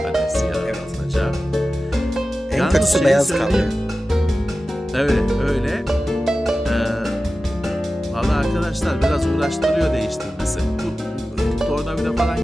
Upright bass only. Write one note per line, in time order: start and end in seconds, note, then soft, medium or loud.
0.00 0.36 D#2 medium
0.35 0.90 F1 medium
0.94 1.12 C#2 loud
1.13 1.32 C#2 medium
1.34 1.92 C#2 medium
1.92 2.48 A#1 medium
2.51 2.70 F2 medium
2.71 2.90 F2 medium
2.90 3.52 F2 medium
3.50 4.05 A1 loud
4.09 4.28 D#2 medium
4.29 4.47 G#1 medium
4.49 5.10 D#2 medium
5.08 5.63 G1 loud
5.67 5.85 D2 medium
5.87 6.05 D2 medium
6.07 6.67 D2 medium
6.65 7.20 A#1 medium
7.24 7.43 F2 loud
7.44 7.63 F2 medium
7.64 8.24 F2 medium
8.22 8.78 A1 medium
8.82 9.00 E2 medium
9.01 9.20 E2 medium
9.21 9.81 E2 medium
9.81 10.36 D2 medium
10.39 10.58 A1 medium
10.59 10.78 A1 medium
10.80 11.39 A1 medium
11.38 11.93 G1 medium
11.97 12.15 D2 medium
12.17 12.35 D2 medium
12.37 12.42 D2 medium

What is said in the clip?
hani siyah Evet. alınacağı. En Yalnız kötüsü beyaz kaldı. Öyle öyle. Ee, Valla arkadaşlar biraz uğraştırıyor değiştirmesi. Tornavida falan